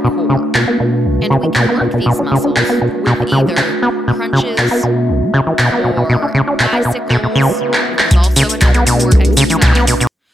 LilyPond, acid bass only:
\new Staff \with { instrumentName = "Acid bass" } { \clef bass \time 4/4 \key b \minor \tempo 4 = 119 b,16 r16 cis16 r16 b,16 b16 b,8 b,,16 b16 cis16 e16 b,16 b16 b,16 b,16 | b,16 d'16 cis16 d'16 b,16 b16 b,16 r16 b,16 b,16 cis16 b16 cis16 r16 b16 r16 | b,16 r16 cis16 r16 b,16 b16 b,8 b,,16 b16 cis16 e16 b,16 b16 b,16 b,16 | b,16 d'16 cis16 d'16 b,16 b16 b,16 r16 b,16 b,16 cis16 b16 r4 |
b,16 r16 cis16 r16 b,16 b16 b,8 b,,16 b16 cis16 e16 b,16 b16 b,16 b,16 | }